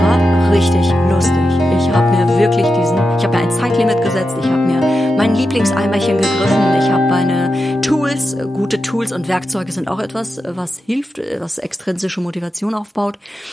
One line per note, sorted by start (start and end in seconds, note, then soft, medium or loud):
0.00 1.88 F2 medium
0.00 3.32 F3 medium
0.00 1.22 C4 medium
0.00 0.19 D#4 medium
0.00 0.53 G#4 medium
0.19 1.59 D#4 medium
0.54 1.88 G#4 medium
0.89 1.92 C3 medium
1.24 1.88 C4 medium
1.60 2.63 D#4 soft
1.93 2.96 A#2 medium
2.28 3.69 A#3 medium
2.63 4.81 D#4 soft
2.97 4.01 A#2 medium
3.33 4.06 F3 medium
3.70 4.06 A#3 soft
4.06 5.20 C3 medium
4.43 6.01 C4 soft
4.81 6.39 D#4 soft
5.20 6.44 G2 medium
5.59 6.39 G3 medium
6.01 6.23 A#3 soft
6.23 6.44 C4 soft
6.44 10.59 C3 medium
6.44 10.61 G3 soft
6.44 10.63 C4 soft
6.50 10.65 D#4 soft
6.50 10.67 G4 medium